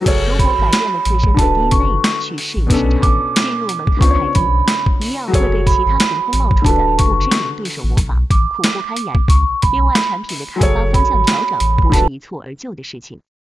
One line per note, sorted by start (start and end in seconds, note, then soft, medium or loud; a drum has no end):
0.00 1.32 F#3 medium
0.00 1.33 F#4 medium
0.00 1.34 G#4 medium
0.06 0.48 F#1 loud
0.06 1.35 A4 medium
0.06 1.36 C#5 medium
0.06 kick loud
0.06 closed hi-hat loud
0.06 crash loud
0.39 1.34 B5 medium
0.39 kick loud
0.39 closed hi-hat medium
0.58 0.69 G#1 loud
0.73 snare loud
0.73 closed hi-hat loud
1.05 1.32 A1 medium
1.05 closed hi-hat medium
1.24 kick medium
1.34 1.74 D1 loud
1.34 2.65 D3 medium
1.34 2.66 D4 medium
1.34 2.67 F#4 medium
1.34 1.68 A5 medium
1.34 kick loud
1.39 2.68 A4 medium
1.39 2.69 B4 medium
1.39 closed hi-hat medium
1.71 1.98 F#1 loud
1.71 2.20 C#6 medium
1.71 kick medium
1.71 closed hi-hat medium
2.04 snare loud
2.04 closed hi-hat medium
2.38 open hi-hat medium
2.56 2.67 A1 medium
2.67 2.96 B1 loud
2.67 3.97 B2 medium
2.67 3.97 B3 medium
2.67 3.99 D4 medium
2.67 kick loud
2.67 closed hi-hat loud
2.72 4.01 C#4 medium
2.72 4.00 A4 medium
3.02 3.18 A1 medium
3.02 3.97 D6 medium
3.02 kick loud
3.02 closed hi-hat medium
3.36 snare loud
3.36 closed hi-hat loud
3.69 closed hi-hat medium
3.87 kick medium
3.97 5.28 C#3 medium
3.97 5.29 B3 medium
3.97 5.30 D4 medium
3.97 4.31 C#6 medium
3.97 kick loud
4.01 4.16 C#2 loud
4.01 5.31 F4 medium
4.01 4.10 C5 medium
4.01 closed hi-hat medium
4.11 5.34 C#5 medium
4.21 4.27 B1 medium
4.35 4.62 B1 loud
4.35 4.83 B5 medium
4.35 kick medium
4.35 closed hi-hat medium
4.68 snare loud
4.68 closed hi-hat medium
4.86 kick loud
5.01 open hi-hat medium
5.28 6.60 F#3 medium
5.28 6.61 F#4 medium
5.28 6.62 G#4 medium
5.33 5.75 F#1 loud
5.33 6.63 A4 medium
5.33 6.64 C#5 medium
5.33 kick loud
5.33 closed hi-hat loud
5.66 6.61 B5 medium
5.66 kick loud
5.66 closed hi-hat medium
5.86 5.97 G#1 medium
6.00 snare loud
6.00 closed hi-hat loud
6.33 6.59 A1 medium
6.33 closed hi-hat medium
6.51 kick medium
6.62 7.01 D1 loud
6.62 7.93 D3 medium
6.62 7.94 D4 medium
6.62 7.95 F#4 medium
6.62 6.95 A5 loud
6.62 kick loud
6.66 7.96 A4 medium
6.66 7.96 B4 medium
6.66 closed hi-hat medium
6.98 7.26 F#1 loud
6.98 7.47 C#6 medium
6.98 kick medium
6.98 closed hi-hat medium
7.32 snare loud
7.32 closed hi-hat medium
7.65 open hi-hat medium
7.84 7.95 A1 medium
7.97 8.24 B1 loud
7.97 kick loud
7.97 closed hi-hat loud
8.30 8.46 A1 medium
8.30 9.25 D6 medium
8.30 kick loud
8.30 closed hi-hat medium
8.64 snare loud
8.64 closed hi-hat loud
8.96 closed hi-hat medium
9.15 kick medium
9.28 9.44 C#2 loud
9.28 9.59 C#6 medium
9.28 kick loud
9.28 closed hi-hat medium
9.49 9.54 B1 soft
9.62 9.89 B1 medium
9.62 10.11 B5 medium
9.62 kick medium
9.62 closed hi-hat medium
9.95 snare loud
9.95 closed hi-hat medium
10.29 open hi-hat medium
10.56 11.88 F#3 medium
10.56 11.88 F#4 medium
10.56 11.89 G#4 medium
10.61 11.03 F#1 loud
10.61 11.90 A4 medium
10.61 11.91 C#5 medium
10.61 kick loud
10.61 closed hi-hat loud
10.94 11.89 B5 medium
10.94 kick loud
10.94 closed hi-hat medium
11.14 11.25 G#1 medium
11.27 snare loud
11.27 closed hi-hat loud
11.60 11.87 A1 medium
11.60 closed hi-hat medium
11.78 kick medium
11.89 12.08 D1 loud
11.89 12.08 D3 medium
11.89 12.08 D4 medium
11.89 12.08 F#4 medium
11.89 12.08 A5 medium
11.89 kick loud
11.94 12.08 A4 medium
11.94 12.08 B4 medium
11.94 closed hi-hat medium